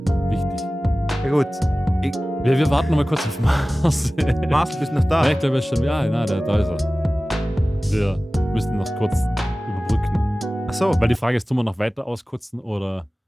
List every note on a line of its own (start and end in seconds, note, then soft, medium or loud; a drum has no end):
0.00 0.25 G#5 soft
0.06 0.46 F#1 loud
0.06 1.56 F3 medium
0.06 1.55 F#3 medium
0.06 1.55 C#4 medium
0.06 1.56 G#4 medium
0.06 1.56 A#4 medium
0.06 1.13 F5 loud
0.06 kick loud
0.06 closed hi-hat medium
0.58 closed hi-hat medium
0.85 1.24 G#1 medium
0.85 kick medium
1.10 3.30 A#4 medium
1.10 2.16 F#5 loud
1.10 clap loud
1.10 closed hi-hat medium
1.41 3.58 C#5 soft
1.62 1.81 F#1 loud
1.62 kick medium
1.62 closed hi-hat medium
1.72 3.16 D#5 soft
1.87 2.07 F#2 medium
1.87 kick medium
2.13 3.62 F#3 medium
2.13 3.62 C#4 medium
2.13 3.63 F4 medium
2.13 3.63 G#4 medium
2.13 2.21 A4 medium
2.13 3.69 F5 loud
2.13 closed hi-hat medium
2.22 3.67 A#4 medium
2.40 muted fingered electric bass stroke soft
2.65 3.04 D#2 medium
2.65 kick medium
2.65 closed hi-hat medium
3.17 4.69 D#5 medium
3.17 clap loud
3.17 closed hi-hat medium
3.44 3.63 C#2 loud
3.44 kick loud
3.48 4.97 G#5 medium
3.69 4.08 D2 medium
3.69 open hi-hat medium
4.20 4.59 D#2 loud
4.20 5.69 D#3 medium
4.20 5.69 A#3 medium
4.20 5.70 D#4 medium
4.20 5.70 F#4 medium
4.20 5.70 C#5 medium
4.20 5.27 F#5 loud
4.20 kick loud
4.20 closed hi-hat medium
4.72 6.92 C#5 medium
4.72 closed hi-hat medium
4.99 5.37 F2 medium
4.99 kick loud
5.24 6.30 C#5 loud
5.24 clap loud
5.24 closed hi-hat medium
5.75 5.95 D#2 medium
5.75 7.78 A#4 medium
5.75 closed hi-hat medium
6.02 6.21 D#3 loud
6.27 7.31 D#3 medium
6.27 7.31 A#3 medium
6.27 7.31 F4 medium
6.27 7.32 F#4 medium
6.27 7.32 C#5 medium
6.27 6.82 D#5 loud
6.27 closed hi-hat medium
6.53 muted fingered electric bass stroke medium
6.53 kick medium
6.79 7.18 D#2 medium
6.79 7.83 E5 loud
6.79 closed hi-hat medium
7.05 kick loud
7.30 7.50 A1 loud
7.30 8.13 A2 medium
7.30 8.14 C4 medium
7.30 8.14 G4 medium
7.30 8.14 A4 medium
7.30 8.15 B4 medium
7.30 clap loud
7.30 closed hi-hat medium
7.57 7.77 G1 medium
7.57 kick loud
7.83 8.22 G1 medium
7.83 open hi-hat medium
8.34 8.73 G#1 loud
8.34 9.83 G#2 medium
8.34 9.83 G#3 medium
8.34 9.83 B3 medium
8.34 9.84 F#4 medium
8.34 9.84 A#4 medium
8.34 9.40 F#5 loud
8.34 kick loud
8.34 closed hi-hat medium
8.86 11.06 D#5 medium
8.86 closed hi-hat medium
9.12 9.51 A#1 loud
9.12 kick medium
9.38 10.43 G#5 loud
9.38 clap loud
9.38 closed hi-hat medium
9.89 10.09 G#1 medium
9.89 kick medium
9.89 closed hi-hat medium
10.15 10.35 G#2 loud
10.15 kick medium
10.40 11.15 G#2 medium
10.40 11.15 G#3 medium
10.40 11.15 B3 medium
10.40 11.15 F#4 medium
10.40 11.15 B4 medium
10.40 11.15 F#5 loud
10.40 closed hi-hat medium
10.67 muted fingered electric bass stroke medium
10.93 11.15 F2 medium
10.93 kick medium
10.93 closed hi-hat medium